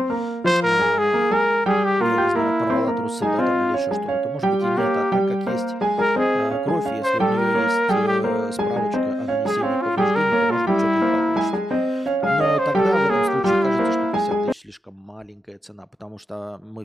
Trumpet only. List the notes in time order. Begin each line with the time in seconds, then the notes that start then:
0.46 C5
0.63 A#4
0.98 G#4
1.33 A#4
1.67 G#4
1.84 G4
2.01 F4
2.36 E4
3.23 D#4
3.39 F4
4.62 F4
4.77 G4
6.00 A#4
6.17 G#4
7.03 C5
7.20 A4
7.38 A#4
7.91 G#4
8.08 G4
9.47 G#4
9.63 C4
9.82 F4
9.98 G#4
10.15 A#4
10.51 F4
10.67 E4
12.23 F5
12.41 D#5
12.59 C5
12.75 A4
12.93 A#4
13.10 G#4
13.28 G4
13.45 F4
13.63 E4